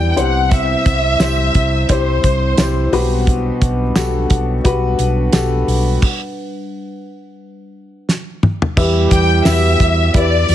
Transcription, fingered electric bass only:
Already playing: E2
0.17 C2
0.86 C2
1.20 C2
1.55 C2
1.89 C2
2.24 C2
2.58 C2
2.92 B1
3.62 B1
3.96 B1
4.30 B1
4.65 B1
4.99 B1
5.34 B1
5.68 B1
8.77 E2
9.11 E2
9.46 E2
9.80 E2
10.14 E2
10.49 E2

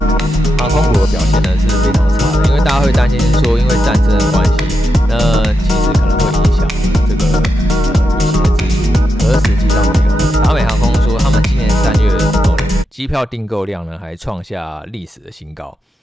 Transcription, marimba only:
0.19 D#3
0.44 G#4
0.58 F#3
0.83 A#3
0.94 G#3
1.19 D#3
1.59 F#3
1.84 C#4
1.94 G#3
2.20 D#3
2.45 G#4
2.59 F#3
2.84 B3
2.94 G#3
3.20 D#3
3.59 F#3
3.84 C#4
3.95 G#3
4.20 D#3
4.45 G#4
4.59 F#3
4.84 B3
4.95 G#3
5.20 D#3
5.45 G#3
5.59 F#3
5.84 C#4
5.94 G#3
6.20 D#3
6.45 G#4
6.59 F#3
6.84 A#3
6.95 G#3
7.20 D#3
7.59 F#3
7.84 C#4
7.94 G#3
8.20 D#3
8.44 G#4
8.59 F#3
8.83 A#3
8.94 G#3
9.19 D#3
9.44 G#3
9.58 F#3
9.83 C#4
9.94 G#3
10.19 D#3
10.44 G#4
10.58 F#3
10.84 B3
10.94 G#3
11.19 D#3
11.44 G#3
11.59 F#3
11.83 C#4
11.94 G#3
12.19 D#3
12.44 G#4
12.59 F#3

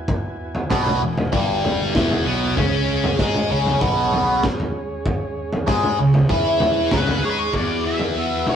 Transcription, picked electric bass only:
0.71 B1
1.01 E1
1.33 G1
1.95 E1
2.26 B1
2.57 C#2
3.19 G#2
3.50 C#2
3.81 B1
5.68 G#2
5.99 C#2
6.29 E2
6.92 C#2
7.22 G#2
7.53 E2
8.15 E2
8.47 B1

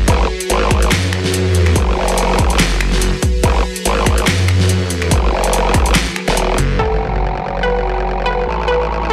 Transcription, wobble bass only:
0.08 F#1
0.50 G#1
1.76 F#1
1.97 F#1
3.43 F#1
3.85 G#1
5.11 F#1
5.32 F#1
6.28 E1
6.79 F#1
8.47 A1

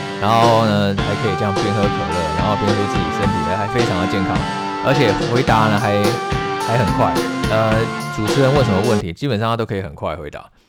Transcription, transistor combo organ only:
0.98 F4
1.27 G4
2.09 A4
2.69 G4
3.23 A4
3.68 G4
3.82 F4
4.41 A4
5.54 F4
5.81 G4
6.34 G4
6.60 A4
7.18 F4
7.73 F4

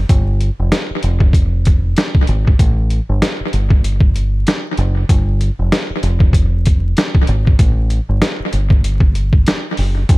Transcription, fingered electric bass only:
0.10 G1
0.59 F1
0.91 muted fingered electric bass stroke
1.04 F1
2.29 G#1
2.60 A1
3.09 G1
3.41 muted fingered electric bass stroke
3.53 G1
4.78 F#1
5.10 G1
5.59 F1
5.90 muted fingered electric bass stroke
6.03 F1
7.29 G#1
7.60 A1
8.09 G1
8.40 muted fingered electric bass stroke
8.53 G1
9.78 F#1
10.10 G1

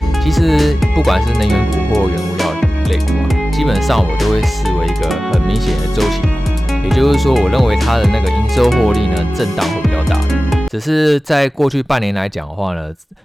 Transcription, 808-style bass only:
Already playing: C#2
0.37 C#2
0.82 C#2
2.63 C#2
2.85 C#2
3.30 G#1
3.75 C2
3.98 G#1
4.43 G#1
5.33 F#1
6.24 F#1
6.46 A1
6.80 E1
6.91 C#2
7.59 C#2
8.04 C#2
9.85 C#2
10.07 C#2
10.52 G#1

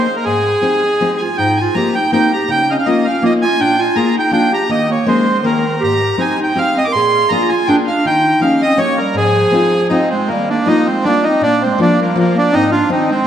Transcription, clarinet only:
1.21 F4
1.39 D#4
1.61 F4
1.77 G4
1.96 D#4
2.13 D#4
2.33 G4
2.51 D#4
2.71 C4 C#4
2.79 C#4
2.88 A#3
3.06 C#4
3.23 A#3
3.43 F4
3.60 D4
3.79 F4
3.98 F4
4.17 D#4
4.33 D4
4.52 G4
4.70 A#3
4.90 A#3
5.07 G#3
5.43 D#3
5.80 G4
6.18 D#4
6.39 D#4
6.54 C4
6.75 C4
6.87 A#4
6.96 G#4
7.32 F4
7.51 F4
7.69 D4
7.90 D4
8.06 D#4
8.43 C#4
8.64 C4
8.80 A#3
9.01 G3
9.20 F3
9.92 C4
10.12 G#3
10.32 G3
10.51 A#3
10.69 A#3
10.90 G#3
11.07 A#3
11.28 C4
11.44 A#3
11.64 G#3
11.81 A#3
12.00 G3
12.16 F3
12.35 A#3
12.53 C4
12.72 D4
12.91 C4
13.10 G#3

